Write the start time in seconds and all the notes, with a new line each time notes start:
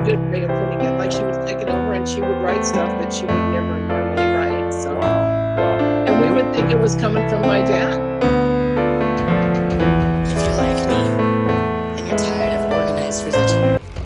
Already playing: C2 E3
0.48 E4 G4 C5
0.80 C4
1.14 E4 G4 C5
1.67 E2 B3
2.22 G4 C5
2.48 A3
2.74 G3 G4 C5
3.28 F2 A3
3.89 F4 A4 D5
4.17 F4
4.50 F4 A4 D5
5.02 A1 E4
5.57 F4 A4 C5
5.79 D4
6.07 C4 F4 A4
6.11 C5
6.57 C2 E3
7.16 E4 A4 E5
7.43 C4
7.72 E4 A4 E5
8.21 D2 B3
8.76 F4 A4 D5
9.01 A3
9.28 F3 F4 A4 D5
9.79 E2 E3
10.36 E4 G#4 D5
10.58 C4
10.89 A2 B3 E4 A4 C5
11.19 A3
11.46 E2 A3
12.10 G#3 E4 B4 E5
12.40 E5
12.71 E4 B4 D5 E5
13.33 A1 C5
13.49 E3
13.63 C4